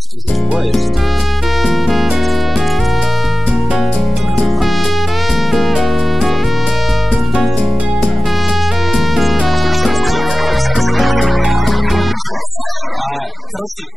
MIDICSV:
0, 0, Header, 1, 7, 480
1, 0, Start_track
1, 0, Key_signature, -5, "minor"
1, 0, Tempo, 455581
1, 297, Time_signature, 4, 2, 24, 8
1, 12783, End_track
2, 0, Start_track
2, 0, Title_t, "Trumpet"
2, 0, Program_c, 0, 56
2, 1022, Note_on_c, 0, 68, 97
2, 1466, Note_off_c, 0, 68, 0
2, 1497, Note_on_c, 0, 70, 106
2, 1944, Note_off_c, 0, 70, 0
2, 1982, Note_on_c, 0, 68, 93
2, 2214, Note_on_c, 0, 66, 90
2, 2230, Note_off_c, 0, 68, 0
2, 2706, Note_on_c, 0, 68, 92
2, 2722, Note_off_c, 0, 66, 0
2, 2946, Note_on_c, 0, 70, 98
2, 2962, Note_off_c, 0, 68, 0
2, 3903, Note_off_c, 0, 70, 0
2, 4860, Note_on_c, 0, 68, 100
2, 5306, Note_off_c, 0, 68, 0
2, 5343, Note_on_c, 0, 70, 107
2, 5814, Note_on_c, 0, 68, 93
2, 5830, Note_off_c, 0, 70, 0
2, 6053, Note_on_c, 0, 66, 90
2, 6069, Note_off_c, 0, 68, 0
2, 6541, Note_on_c, 0, 68, 87
2, 6556, Note_off_c, 0, 66, 0
2, 6781, Note_on_c, 0, 70, 94
2, 6796, Note_off_c, 0, 68, 0
2, 7740, Note_off_c, 0, 70, 0
2, 8696, Note_on_c, 0, 68, 100
2, 9180, Note_on_c, 0, 70, 109
2, 9196, Note_off_c, 0, 68, 0
2, 9663, Note_on_c, 0, 68, 97
2, 9679, Note_off_c, 0, 70, 0
2, 9911, Note_on_c, 0, 66, 98
2, 9927, Note_off_c, 0, 68, 0
2, 10386, Note_on_c, 0, 68, 90
2, 10402, Note_off_c, 0, 66, 0
2, 10624, Note_on_c, 0, 70, 95
2, 10640, Note_off_c, 0, 68, 0
2, 11579, Note_off_c, 0, 70, 0
2, 12543, Note_on_c, 0, 68, 96
2, 12783, Note_off_c, 0, 68, 0
2, 12783, End_track
3, 0, Start_track
3, 0, Title_t, "Cuban tres"
3, 0, Program_c, 1, 25
3, 540, Note_on_c, 1, 68, 73
3, 1005, Note_off_c, 1, 68, 0
3, 1020, Note_on_c, 1, 65, 66
3, 1252, Note_off_c, 1, 65, 0
3, 1258, Note_on_c, 1, 68, 69
3, 1491, Note_off_c, 1, 68, 0
3, 1501, Note_on_c, 1, 65, 69
3, 1965, Note_off_c, 1, 65, 0
3, 1976, Note_on_c, 1, 70, 67
3, 2210, Note_off_c, 1, 70, 0
3, 2221, Note_on_c, 1, 63, 78
3, 2686, Note_off_c, 1, 63, 0
3, 2705, Note_on_c, 1, 66, 69
3, 3168, Note_off_c, 1, 66, 0
3, 3184, Note_on_c, 1, 75, 67
3, 3647, Note_off_c, 1, 75, 0
3, 3663, Note_on_c, 1, 70, 68
3, 3894, Note_off_c, 1, 70, 0
3, 3905, Note_on_c, 1, 61, 81
3, 4368, Note_off_c, 1, 61, 0
3, 4389, Note_on_c, 1, 68, 71
3, 4850, Note_off_c, 1, 68, 0
3, 4864, Note_on_c, 1, 65, 67
3, 5095, Note_off_c, 1, 65, 0
3, 5112, Note_on_c, 1, 68, 73
3, 5339, Note_off_c, 1, 68, 0
3, 5345, Note_on_c, 1, 65, 72
3, 5808, Note_off_c, 1, 65, 0
3, 5825, Note_on_c, 1, 70, 74
3, 6055, Note_off_c, 1, 70, 0
3, 6061, Note_on_c, 1, 63, 81
3, 6526, Note_off_c, 1, 63, 0
3, 6552, Note_on_c, 1, 66, 67
3, 7012, Note_off_c, 1, 66, 0
3, 7026, Note_on_c, 1, 75, 72
3, 7488, Note_off_c, 1, 75, 0
3, 7503, Note_on_c, 1, 70, 68
3, 7734, Note_off_c, 1, 70, 0
3, 7740, Note_on_c, 1, 61, 82
3, 8205, Note_off_c, 1, 61, 0
3, 8216, Note_on_c, 1, 68, 73
3, 8683, Note_off_c, 1, 68, 0
3, 8697, Note_on_c, 1, 65, 67
3, 8931, Note_off_c, 1, 65, 0
3, 8935, Note_on_c, 1, 68, 72
3, 9170, Note_off_c, 1, 68, 0
3, 9182, Note_on_c, 1, 65, 71
3, 9645, Note_off_c, 1, 65, 0
3, 9656, Note_on_c, 1, 70, 72
3, 9889, Note_off_c, 1, 70, 0
3, 9899, Note_on_c, 1, 63, 82
3, 10364, Note_off_c, 1, 63, 0
3, 10379, Note_on_c, 1, 66, 70
3, 10843, Note_off_c, 1, 66, 0
3, 10861, Note_on_c, 1, 75, 67
3, 11324, Note_off_c, 1, 75, 0
3, 11334, Note_on_c, 1, 70, 70
3, 11568, Note_off_c, 1, 70, 0
3, 11579, Note_on_c, 1, 61, 86
3, 12043, Note_off_c, 1, 61, 0
3, 12057, Note_on_c, 1, 68, 76
3, 12522, Note_off_c, 1, 68, 0
3, 12538, Note_on_c, 1, 65, 72
3, 12769, Note_off_c, 1, 65, 0
3, 12783, End_track
4, 0, Start_track
4, 0, Title_t, "Nylon-string guitar"
4, 0, Program_c, 2, 24
4, 295, Note_on_c, 2, 53, 64
4, 304, Note_on_c, 2, 56, 80
4, 312, Note_on_c, 2, 61, 74
4, 316, Note_on_c, 2, 65, 75
4, 755, Note_off_c, 2, 53, 0
4, 767, Note_off_c, 2, 56, 0
4, 767, Note_on_c, 2, 53, 70
4, 775, Note_off_c, 2, 61, 0
4, 777, Note_off_c, 2, 65, 0
4, 780, Note_on_c, 2, 56, 73
4, 786, Note_on_c, 2, 61, 76
4, 791, Note_on_c, 2, 65, 76
4, 1232, Note_off_c, 2, 53, 0
4, 1239, Note_off_c, 2, 56, 0
4, 1243, Note_off_c, 2, 61, 0
4, 1245, Note_off_c, 2, 65, 0
4, 1741, Note_on_c, 2, 53, 46
4, 1750, Note_on_c, 2, 56, 44
4, 1755, Note_on_c, 2, 61, 48
4, 1761, Note_on_c, 2, 65, 52
4, 1960, Note_off_c, 2, 65, 0
4, 1968, Note_off_c, 2, 61, 0
4, 1970, Note_off_c, 2, 53, 0
4, 1973, Note_on_c, 2, 65, 74
4, 1974, Note_off_c, 2, 56, 0
4, 1980, Note_on_c, 2, 61, 70
4, 1994, Note_on_c, 2, 56, 60
4, 2206, Note_off_c, 2, 65, 0
4, 2210, Note_off_c, 2, 61, 0
4, 2210, Note_on_c, 2, 51, 70
4, 2214, Note_off_c, 2, 56, 0
4, 2218, Note_on_c, 2, 58, 74
4, 2225, Note_on_c, 2, 61, 77
4, 2233, Note_on_c, 2, 66, 75
4, 2682, Note_off_c, 2, 51, 0
4, 2689, Note_off_c, 2, 58, 0
4, 2692, Note_off_c, 2, 61, 0
4, 2695, Note_on_c, 2, 51, 67
4, 2696, Note_off_c, 2, 66, 0
4, 2703, Note_on_c, 2, 58, 73
4, 2709, Note_on_c, 2, 61, 77
4, 2712, Note_on_c, 2, 66, 74
4, 3167, Note_off_c, 2, 51, 0
4, 3172, Note_off_c, 2, 58, 0
4, 3174, Note_off_c, 2, 61, 0
4, 3176, Note_off_c, 2, 66, 0
4, 3664, Note_on_c, 2, 51, 48
4, 3671, Note_on_c, 2, 58, 46
4, 3677, Note_on_c, 2, 61, 53
4, 3680, Note_on_c, 2, 66, 53
4, 3888, Note_off_c, 2, 66, 0
4, 3892, Note_off_c, 2, 51, 0
4, 3896, Note_off_c, 2, 58, 0
4, 3899, Note_off_c, 2, 61, 0
4, 3900, Note_on_c, 2, 66, 70
4, 3911, Note_on_c, 2, 61, 68
4, 3919, Note_on_c, 2, 58, 58
4, 4130, Note_off_c, 2, 66, 0
4, 4136, Note_off_c, 2, 61, 0
4, 4140, Note_off_c, 2, 58, 0
4, 4148, Note_on_c, 2, 53, 72
4, 4157, Note_on_c, 2, 56, 70
4, 4164, Note_on_c, 2, 61, 81
4, 4170, Note_on_c, 2, 65, 75
4, 4614, Note_off_c, 2, 53, 0
4, 4619, Note_off_c, 2, 56, 0
4, 4622, Note_off_c, 2, 61, 0
4, 4626, Note_off_c, 2, 65, 0
4, 4627, Note_on_c, 2, 53, 75
4, 4634, Note_on_c, 2, 56, 75
4, 4642, Note_on_c, 2, 61, 84
4, 4648, Note_on_c, 2, 65, 84
4, 5090, Note_off_c, 2, 53, 0
4, 5093, Note_off_c, 2, 56, 0
4, 5097, Note_off_c, 2, 61, 0
4, 5099, Note_off_c, 2, 65, 0
4, 5578, Note_on_c, 2, 53, 49
4, 5583, Note_on_c, 2, 56, 54
4, 5593, Note_on_c, 2, 61, 50
4, 5598, Note_on_c, 2, 65, 53
4, 5809, Note_off_c, 2, 53, 0
4, 5809, Note_off_c, 2, 65, 0
4, 5812, Note_off_c, 2, 56, 0
4, 5817, Note_off_c, 2, 61, 0
4, 5821, Note_on_c, 2, 65, 70
4, 5837, Note_on_c, 2, 61, 68
4, 5842, Note_on_c, 2, 56, 58
4, 6051, Note_off_c, 2, 65, 0
4, 6059, Note_off_c, 2, 61, 0
4, 6060, Note_on_c, 2, 51, 66
4, 6062, Note_off_c, 2, 56, 0
4, 6067, Note_on_c, 2, 58, 81
4, 6073, Note_on_c, 2, 61, 84
4, 6080, Note_on_c, 2, 66, 84
4, 6528, Note_off_c, 2, 51, 0
4, 6534, Note_off_c, 2, 58, 0
4, 6537, Note_off_c, 2, 61, 0
4, 6540, Note_off_c, 2, 66, 0
4, 6540, Note_on_c, 2, 51, 68
4, 6550, Note_on_c, 2, 58, 75
4, 6555, Note_on_c, 2, 61, 76
4, 6561, Note_on_c, 2, 66, 77
4, 7010, Note_off_c, 2, 51, 0
4, 7015, Note_off_c, 2, 58, 0
4, 7018, Note_off_c, 2, 61, 0
4, 7021, Note_off_c, 2, 66, 0
4, 7487, Note_on_c, 2, 51, 49
4, 7500, Note_on_c, 2, 58, 53
4, 7504, Note_on_c, 2, 61, 50
4, 7513, Note_on_c, 2, 66, 52
4, 7714, Note_off_c, 2, 66, 0
4, 7724, Note_off_c, 2, 51, 0
4, 7727, Note_on_c, 2, 66, 72
4, 7728, Note_off_c, 2, 61, 0
4, 7730, Note_off_c, 2, 58, 0
4, 7741, Note_on_c, 2, 61, 63
4, 7747, Note_on_c, 2, 58, 59
4, 7964, Note_off_c, 2, 66, 0
4, 7969, Note_on_c, 2, 53, 69
4, 7970, Note_off_c, 2, 58, 0
4, 7970, Note_off_c, 2, 61, 0
4, 7974, Note_on_c, 2, 56, 72
4, 7983, Note_on_c, 2, 61, 71
4, 7989, Note_on_c, 2, 65, 81
4, 8438, Note_off_c, 2, 53, 0
4, 8447, Note_off_c, 2, 56, 0
4, 8451, Note_off_c, 2, 61, 0
4, 8451, Note_on_c, 2, 53, 76
4, 8454, Note_off_c, 2, 65, 0
4, 8458, Note_on_c, 2, 56, 69
4, 8464, Note_on_c, 2, 61, 74
4, 8471, Note_on_c, 2, 65, 77
4, 8919, Note_off_c, 2, 53, 0
4, 8924, Note_off_c, 2, 56, 0
4, 8924, Note_off_c, 2, 61, 0
4, 8929, Note_off_c, 2, 65, 0
4, 9413, Note_on_c, 2, 53, 45
4, 9420, Note_on_c, 2, 56, 50
4, 9426, Note_on_c, 2, 61, 53
4, 9435, Note_on_c, 2, 65, 54
4, 9639, Note_off_c, 2, 65, 0
4, 9646, Note_off_c, 2, 53, 0
4, 9649, Note_off_c, 2, 56, 0
4, 9652, Note_off_c, 2, 61, 0
4, 9652, Note_on_c, 2, 65, 79
4, 9663, Note_on_c, 2, 61, 66
4, 9674, Note_on_c, 2, 56, 56
4, 9885, Note_off_c, 2, 65, 0
4, 9891, Note_off_c, 2, 61, 0
4, 9896, Note_off_c, 2, 56, 0
4, 9897, Note_on_c, 2, 51, 68
4, 9905, Note_on_c, 2, 58, 72
4, 9908, Note_on_c, 2, 61, 77
4, 9916, Note_on_c, 2, 66, 84
4, 10356, Note_off_c, 2, 51, 0
4, 10368, Note_off_c, 2, 58, 0
4, 10369, Note_on_c, 2, 51, 74
4, 10373, Note_off_c, 2, 61, 0
4, 10377, Note_off_c, 2, 66, 0
4, 10381, Note_on_c, 2, 58, 75
4, 10386, Note_on_c, 2, 61, 72
4, 10389, Note_on_c, 2, 66, 79
4, 10843, Note_off_c, 2, 51, 0
4, 10845, Note_off_c, 2, 58, 0
4, 10849, Note_off_c, 2, 61, 0
4, 10851, Note_off_c, 2, 66, 0
4, 11337, Note_on_c, 2, 51, 45
4, 11346, Note_on_c, 2, 58, 51
4, 11346, Note_on_c, 2, 61, 52
4, 11356, Note_on_c, 2, 66, 59
4, 11555, Note_off_c, 2, 66, 0
4, 11567, Note_off_c, 2, 51, 0
4, 11568, Note_on_c, 2, 66, 74
4, 11571, Note_off_c, 2, 58, 0
4, 11572, Note_off_c, 2, 61, 0
4, 11585, Note_on_c, 2, 61, 68
4, 11594, Note_on_c, 2, 58, 60
4, 11802, Note_off_c, 2, 66, 0
4, 11811, Note_off_c, 2, 61, 0
4, 11811, Note_on_c, 2, 53, 67
4, 11812, Note_off_c, 2, 58, 0
4, 11816, Note_on_c, 2, 56, 72
4, 11822, Note_on_c, 2, 61, 78
4, 11830, Note_on_c, 2, 65, 85
4, 12276, Note_off_c, 2, 53, 0
4, 12286, Note_off_c, 2, 56, 0
4, 12289, Note_off_c, 2, 61, 0
4, 12289, Note_on_c, 2, 53, 72
4, 12293, Note_off_c, 2, 65, 0
4, 12298, Note_on_c, 2, 56, 77
4, 12301, Note_on_c, 2, 61, 84
4, 12309, Note_on_c, 2, 65, 83
4, 12762, Note_off_c, 2, 53, 0
4, 12765, Note_off_c, 2, 56, 0
4, 12768, Note_off_c, 2, 61, 0
4, 12772, Note_off_c, 2, 65, 0
4, 12783, End_track
5, 0, Start_track
5, 0, Title_t, "Upright bass"
5, 0, Program_c, 3, 32
5, 290, Note_on_c, 3, 34, 82
5, 972, Note_off_c, 3, 34, 0
5, 1008, Note_on_c, 3, 37, 87
5, 1691, Note_off_c, 3, 37, 0
5, 1728, Note_on_c, 3, 39, 91
5, 2867, Note_off_c, 3, 39, 0
5, 2933, Note_on_c, 3, 34, 88
5, 3382, Note_off_c, 3, 34, 0
5, 3414, Note_on_c, 3, 32, 70
5, 3640, Note_off_c, 3, 32, 0
5, 3654, Note_on_c, 3, 34, 87
5, 4791, Note_off_c, 3, 34, 0
5, 4853, Note_on_c, 3, 41, 87
5, 5534, Note_off_c, 3, 41, 0
5, 5575, Note_on_c, 3, 39, 90
5, 6711, Note_off_c, 3, 39, 0
5, 6769, Note_on_c, 3, 34, 82
5, 7220, Note_off_c, 3, 34, 0
5, 7256, Note_on_c, 3, 32, 72
5, 7481, Note_off_c, 3, 32, 0
5, 7495, Note_on_c, 3, 34, 90
5, 8631, Note_off_c, 3, 34, 0
5, 8694, Note_on_c, 3, 41, 87
5, 9374, Note_off_c, 3, 41, 0
5, 9415, Note_on_c, 3, 39, 89
5, 10550, Note_off_c, 3, 39, 0
5, 10607, Note_on_c, 3, 39, 90
5, 11058, Note_off_c, 3, 39, 0
5, 11090, Note_on_c, 3, 36, 73
5, 11316, Note_off_c, 3, 36, 0
5, 11329, Note_on_c, 3, 34, 94
5, 12466, Note_off_c, 3, 34, 0
5, 12533, Note_on_c, 3, 41, 84
5, 12783, Note_off_c, 3, 41, 0
5, 12783, End_track
6, 0, Start_track
6, 0, Title_t, "Muted nylon-string guitar strokes"
6, 1245, Note_on_c, 9, 29, 53
6, 1350, Note_off_c, 9, 29, 0
6, 3182, Note_on_c, 9, 29, 66
6, 3287, Note_off_c, 9, 29, 0
6, 5102, Note_on_c, 9, 29, 60
6, 5208, Note_off_c, 9, 29, 0
6, 7027, Note_on_c, 9, 29, 60
6, 7133, Note_off_c, 9, 29, 0
6, 8931, Note_on_c, 9, 29, 61
6, 9037, Note_off_c, 9, 29, 0
6, 10858, Note_on_c, 9, 29, 58
6, 10963, Note_off_c, 9, 29, 0
6, 12783, End_track
7, 0, Start_track
7, 0, Title_t, "Drums"
7, 292, Note_on_c, 9, 70, 65
7, 297, Note_on_c, 9, 63, 34
7, 397, Note_off_c, 9, 70, 0
7, 403, Note_off_c, 9, 63, 0
7, 541, Note_on_c, 9, 70, 27
7, 543, Note_on_c, 9, 63, 32
7, 646, Note_off_c, 9, 70, 0
7, 648, Note_off_c, 9, 63, 0
7, 776, Note_on_c, 9, 70, 64
7, 779, Note_on_c, 9, 63, 94
7, 881, Note_off_c, 9, 70, 0
7, 885, Note_off_c, 9, 63, 0
7, 1019, Note_on_c, 9, 70, 29
7, 1021, Note_on_c, 9, 63, 33
7, 1125, Note_off_c, 9, 70, 0
7, 1126, Note_off_c, 9, 63, 0
7, 1259, Note_on_c, 9, 63, 34
7, 1261, Note_on_c, 9, 70, 67
7, 1364, Note_off_c, 9, 63, 0
7, 1366, Note_off_c, 9, 70, 0
7, 1493, Note_on_c, 9, 63, 34
7, 1501, Note_on_c, 9, 70, 27
7, 1598, Note_off_c, 9, 63, 0
7, 1607, Note_off_c, 9, 70, 0
7, 1732, Note_on_c, 9, 63, 78
7, 1742, Note_on_c, 9, 70, 66
7, 1837, Note_off_c, 9, 63, 0
7, 1847, Note_off_c, 9, 70, 0
7, 1972, Note_on_c, 9, 63, 80
7, 1983, Note_on_c, 9, 70, 27
7, 2077, Note_off_c, 9, 63, 0
7, 2088, Note_off_c, 9, 70, 0
7, 2216, Note_on_c, 9, 70, 63
7, 2220, Note_on_c, 9, 63, 33
7, 2322, Note_off_c, 9, 70, 0
7, 2325, Note_off_c, 9, 63, 0
7, 2456, Note_on_c, 9, 63, 35
7, 2464, Note_on_c, 9, 70, 28
7, 2561, Note_off_c, 9, 63, 0
7, 2570, Note_off_c, 9, 70, 0
7, 2694, Note_on_c, 9, 63, 87
7, 2707, Note_on_c, 9, 70, 66
7, 2800, Note_off_c, 9, 63, 0
7, 2812, Note_off_c, 9, 70, 0
7, 2938, Note_on_c, 9, 63, 34
7, 2946, Note_on_c, 9, 70, 29
7, 3043, Note_off_c, 9, 63, 0
7, 3052, Note_off_c, 9, 70, 0
7, 3180, Note_on_c, 9, 70, 70
7, 3185, Note_on_c, 9, 63, 36
7, 3285, Note_off_c, 9, 70, 0
7, 3290, Note_off_c, 9, 63, 0
7, 3418, Note_on_c, 9, 63, 33
7, 3419, Note_on_c, 9, 70, 28
7, 3524, Note_off_c, 9, 63, 0
7, 3524, Note_off_c, 9, 70, 0
7, 3652, Note_on_c, 9, 70, 68
7, 3656, Note_on_c, 9, 63, 73
7, 3757, Note_off_c, 9, 70, 0
7, 3761, Note_off_c, 9, 63, 0
7, 3900, Note_on_c, 9, 70, 28
7, 3901, Note_on_c, 9, 63, 79
7, 4005, Note_off_c, 9, 70, 0
7, 4007, Note_off_c, 9, 63, 0
7, 4137, Note_on_c, 9, 70, 65
7, 4242, Note_off_c, 9, 70, 0
7, 4374, Note_on_c, 9, 63, 34
7, 4380, Note_on_c, 9, 70, 29
7, 4479, Note_off_c, 9, 63, 0
7, 4485, Note_off_c, 9, 70, 0
7, 4612, Note_on_c, 9, 70, 71
7, 4613, Note_on_c, 9, 63, 86
7, 4718, Note_off_c, 9, 70, 0
7, 4719, Note_off_c, 9, 63, 0
7, 4860, Note_on_c, 9, 63, 32
7, 4861, Note_on_c, 9, 70, 29
7, 4965, Note_off_c, 9, 63, 0
7, 4966, Note_off_c, 9, 70, 0
7, 5100, Note_on_c, 9, 70, 65
7, 5103, Note_on_c, 9, 63, 34
7, 5205, Note_off_c, 9, 70, 0
7, 5208, Note_off_c, 9, 63, 0
7, 5339, Note_on_c, 9, 63, 34
7, 5346, Note_on_c, 9, 70, 27
7, 5444, Note_off_c, 9, 63, 0
7, 5452, Note_off_c, 9, 70, 0
7, 5581, Note_on_c, 9, 70, 71
7, 5582, Note_on_c, 9, 63, 80
7, 5686, Note_off_c, 9, 70, 0
7, 5688, Note_off_c, 9, 63, 0
7, 5822, Note_on_c, 9, 63, 80
7, 5832, Note_on_c, 9, 70, 27
7, 5927, Note_off_c, 9, 63, 0
7, 5937, Note_off_c, 9, 70, 0
7, 6063, Note_on_c, 9, 63, 34
7, 6067, Note_on_c, 9, 70, 65
7, 6169, Note_off_c, 9, 63, 0
7, 6173, Note_off_c, 9, 70, 0
7, 6305, Note_on_c, 9, 63, 32
7, 6307, Note_on_c, 9, 70, 28
7, 6411, Note_off_c, 9, 63, 0
7, 6413, Note_off_c, 9, 70, 0
7, 6542, Note_on_c, 9, 70, 67
7, 6547, Note_on_c, 9, 63, 86
7, 6647, Note_off_c, 9, 70, 0
7, 6652, Note_off_c, 9, 63, 0
7, 6783, Note_on_c, 9, 70, 29
7, 6786, Note_on_c, 9, 63, 32
7, 6888, Note_off_c, 9, 70, 0
7, 6892, Note_off_c, 9, 63, 0
7, 7017, Note_on_c, 9, 63, 37
7, 7025, Note_on_c, 9, 70, 67
7, 7122, Note_off_c, 9, 63, 0
7, 7131, Note_off_c, 9, 70, 0
7, 7259, Note_on_c, 9, 70, 27
7, 7260, Note_on_c, 9, 63, 35
7, 7364, Note_off_c, 9, 70, 0
7, 7366, Note_off_c, 9, 63, 0
7, 7500, Note_on_c, 9, 63, 79
7, 7500, Note_on_c, 9, 70, 69
7, 7605, Note_off_c, 9, 63, 0
7, 7605, Note_off_c, 9, 70, 0
7, 7736, Note_on_c, 9, 70, 27
7, 7737, Note_on_c, 9, 63, 84
7, 7841, Note_off_c, 9, 70, 0
7, 7843, Note_off_c, 9, 63, 0
7, 7976, Note_on_c, 9, 70, 67
7, 7981, Note_on_c, 9, 63, 33
7, 8082, Note_off_c, 9, 70, 0
7, 8086, Note_off_c, 9, 63, 0
7, 8218, Note_on_c, 9, 63, 33
7, 8219, Note_on_c, 9, 70, 27
7, 8324, Note_off_c, 9, 63, 0
7, 8324, Note_off_c, 9, 70, 0
7, 8455, Note_on_c, 9, 70, 70
7, 8458, Note_on_c, 9, 63, 91
7, 8561, Note_off_c, 9, 70, 0
7, 8563, Note_off_c, 9, 63, 0
7, 8698, Note_on_c, 9, 63, 32
7, 8700, Note_on_c, 9, 70, 29
7, 8804, Note_off_c, 9, 63, 0
7, 8806, Note_off_c, 9, 70, 0
7, 8937, Note_on_c, 9, 63, 35
7, 8941, Note_on_c, 9, 70, 68
7, 9043, Note_off_c, 9, 63, 0
7, 9047, Note_off_c, 9, 70, 0
7, 9183, Note_on_c, 9, 63, 33
7, 9186, Note_on_c, 9, 70, 27
7, 9288, Note_off_c, 9, 63, 0
7, 9291, Note_off_c, 9, 70, 0
7, 9415, Note_on_c, 9, 70, 69
7, 9419, Note_on_c, 9, 63, 80
7, 9521, Note_off_c, 9, 70, 0
7, 9524, Note_off_c, 9, 63, 0
7, 9656, Note_on_c, 9, 63, 79
7, 9657, Note_on_c, 9, 70, 27
7, 9761, Note_off_c, 9, 63, 0
7, 9763, Note_off_c, 9, 70, 0
7, 9896, Note_on_c, 9, 70, 63
7, 9898, Note_on_c, 9, 63, 34
7, 10002, Note_off_c, 9, 70, 0
7, 10004, Note_off_c, 9, 63, 0
7, 10137, Note_on_c, 9, 70, 28
7, 10143, Note_on_c, 9, 63, 33
7, 10242, Note_off_c, 9, 70, 0
7, 10248, Note_off_c, 9, 63, 0
7, 10379, Note_on_c, 9, 63, 94
7, 10379, Note_on_c, 9, 70, 68
7, 10484, Note_off_c, 9, 70, 0
7, 10485, Note_off_c, 9, 63, 0
7, 10617, Note_on_c, 9, 70, 30
7, 10624, Note_on_c, 9, 63, 33
7, 10722, Note_off_c, 9, 70, 0
7, 10730, Note_off_c, 9, 63, 0
7, 10850, Note_on_c, 9, 70, 69
7, 10859, Note_on_c, 9, 63, 34
7, 10956, Note_off_c, 9, 70, 0
7, 10965, Note_off_c, 9, 63, 0
7, 11092, Note_on_c, 9, 70, 29
7, 11101, Note_on_c, 9, 63, 34
7, 11198, Note_off_c, 9, 70, 0
7, 11206, Note_off_c, 9, 63, 0
7, 11327, Note_on_c, 9, 70, 73
7, 11340, Note_on_c, 9, 63, 77
7, 11433, Note_off_c, 9, 70, 0
7, 11445, Note_off_c, 9, 63, 0
7, 11574, Note_on_c, 9, 70, 27
7, 11582, Note_on_c, 9, 63, 80
7, 11680, Note_off_c, 9, 70, 0
7, 11687, Note_off_c, 9, 63, 0
7, 11815, Note_on_c, 9, 70, 67
7, 11820, Note_on_c, 9, 63, 34
7, 11920, Note_off_c, 9, 70, 0
7, 11925, Note_off_c, 9, 63, 0
7, 12057, Note_on_c, 9, 63, 34
7, 12060, Note_on_c, 9, 70, 28
7, 12162, Note_off_c, 9, 63, 0
7, 12165, Note_off_c, 9, 70, 0
7, 12296, Note_on_c, 9, 70, 72
7, 12299, Note_on_c, 9, 63, 96
7, 12401, Note_off_c, 9, 70, 0
7, 12404, Note_off_c, 9, 63, 0
7, 12534, Note_on_c, 9, 63, 34
7, 12538, Note_on_c, 9, 70, 31
7, 12640, Note_off_c, 9, 63, 0
7, 12643, Note_off_c, 9, 70, 0
7, 12783, End_track
0, 0, End_of_file